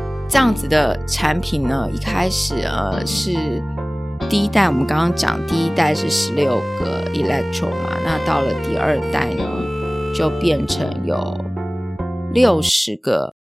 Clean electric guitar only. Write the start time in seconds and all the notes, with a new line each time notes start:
0.33 G2 F3 A#3 D4
2.92 G2 F3 A#3 D4
4.21 D#3 A#3 C#4 G4
5.50 D#3 A#3 C#4 G4
8.09 D#3 A#3 C#4 G4
9.37 D3 F#3 C4 F4
10.69 D3 F#3 C4 F4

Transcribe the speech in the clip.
这样子的产品呢，一开始呃是 第一代，我们刚刚讲第一代是十六个 electro 嘛，那到了第二代呢，就变成有六十个